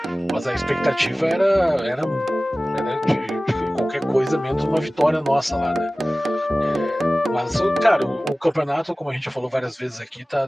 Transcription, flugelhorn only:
0.05 F4
0.42 G4
0.54 F4
2.03 C5
2.57 A4
3.28 G4
3.51 A4
3.77 F4
4.02 G4
4.09 A4
4.14 G4
4.53 A4
5.50 F5
5.97 D#5
6.03 D5
6.77 C5
7.01 D5
7.27 A#4
7.54 D5
8.06 C5

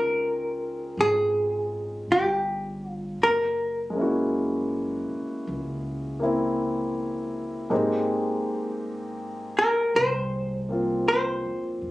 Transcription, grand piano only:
Already playing: G#3 C4 C#4 D#4 F4
3.90 G#3 A#3
3.96 C#4 E4
4.01 F#4
6.20 A#3 C4 E4
7.70 G#3 A#3 C4 D#4 G4
10.69 A#3 C4 F4

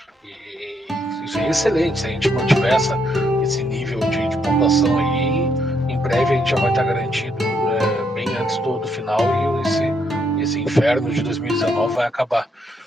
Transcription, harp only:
1.33 C2
1.81 G2
2.25 C3
3.15 E3
4.01 F2
4.46 C3
4.89 A3
5.75 C3
6.58 A2
7.00 E3
7.41 G3
8.29 C4
9.21 G2
9.67 D3
10.15 B3
11.05 D3

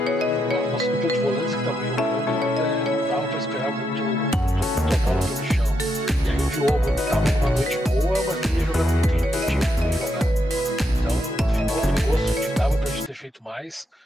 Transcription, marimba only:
0.07 C#5
0.21 D#5
0.51 C#5
0.80 B4
1.10 B4
1.98 E5
2.42 C#5
2.57 D#5
2.86 C#5
4.33 F#5
5.80 A4
6.68 B4
6.87 C#5
7.07 D#5
7.27 D#5
7.47 C#5
7.66 B4
7.86 D#5
8.15 B4
9.03 B4
9.23 C#5
9.42 D#5
9.62 E5
9.82 D#5
10.01 C#5
10.21 B4
10.51 B4
11.39 E5
11.58 D#5
11.78 E5
11.98 A4
12.17 B4
12.37 C#5
12.56 C#5

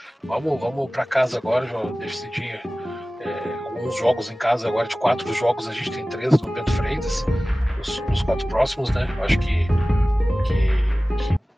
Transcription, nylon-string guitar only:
0.23 G#4
0.54 A#4
0.63 C5
0.83 A#4
1.43 G#4
1.84 G4
2.04 G#4
2.65 G4
2.85 F4
3.25 G#4
3.45 G#4
3.76 A#4
3.85 C5
4.06 A#4
4.66 G#4
5.06 G4
5.25 G#4
5.87 G4
6.07 F4
6.47 G#4
6.68 G#4
6.98 A#4
7.07 C5
7.28 A#4
7.88 G#4
8.28 G4
8.49 G#4
9.09 G4
9.29 F4
9.69 G#4
9.89 G#4
10.20 A#4
10.30 C5
10.50 A#4
11.10 G#4

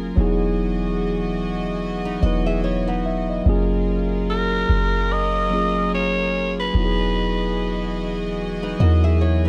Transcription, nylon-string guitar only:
2.05 D#4 B4
2.22 F#4 D#5
2.46 G#4 E5
2.64 E4 C#5
2.87 D#4 B4
8.63 D#4 B4
8.80 F#4 D#5
9.04 G#4 E5
9.21 E4 C#5
9.45 D#4 B4

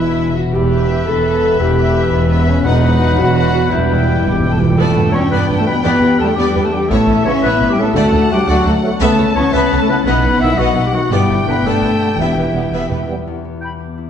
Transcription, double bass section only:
Already playing: E1
0.53 E1
1.07 E1
1.59 E1
2.11 E1
2.64 E1
3.17 E1
3.71 E1
4.24 E1
4.78 G2
4.95 G2
5.13 G2
5.31 G2
5.49 G2
5.84 E2
6.01 E2
6.19 E2
6.38 E2
6.55 E2
6.91 A1
7.08 A1
7.25 A1
7.43 A1
7.60 A1
7.95 D2
8.12 D2
8.31 D2
8.48 D2
8.66 D2
9.01 C#2
9.18 C#2
9.36 C#2
9.53 C#2
9.72 C#2
10.06 B1
10.23 B1
10.41 B1
10.57 B1
10.75 B1
11.10 G1
11.29 G1
11.47 G1
11.63 G1
11.82 G1
12.18 E1
12.36 E1
12.55 E1
12.72 E1
12.91 E1

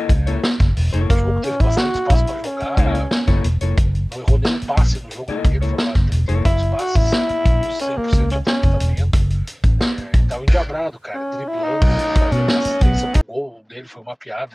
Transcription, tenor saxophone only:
1.10 A#3
1.44 C#4
1.61 E4
1.77 F#4
2.12 E4
2.46 C#4
6.45 E4
6.80 F#4
6.96 E4
7.81 C#4
7.97 A#3
8.31 C#4
8.48 C#4
11.15 C#4
11.48 E4
11.64 D#4
12.32 C#4
12.82 B3
13.15 D#4

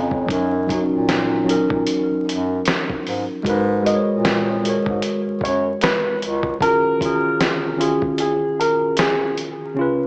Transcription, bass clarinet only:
Already playing: F2
0.29 F#2
0.92 A#2
1.71 A#2
2.10 F#2
2.27 F#2
3.05 G#2
3.45 G#2
4.08 A#2
4.87 G#2
5.26 F#2
5.41 F#2
6.21 C#2

